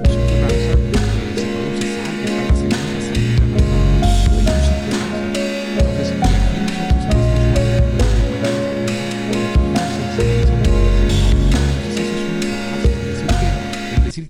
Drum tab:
RD |xxx-x-x-xxx-x-x-|x---x-x-x-x-x-x-|xxx-x-x-xxx-x-x-|x---x-x-x-x-x-x-|
HH |----------------|--o-------------|----------------|--o-------------|
SD |----o-------o---|----o-o-----o---|----o-o-----o---|----o-------o---|
BD |o--o-------o---o|o--o------o----o|o--o-------o---o|o--o------o----o|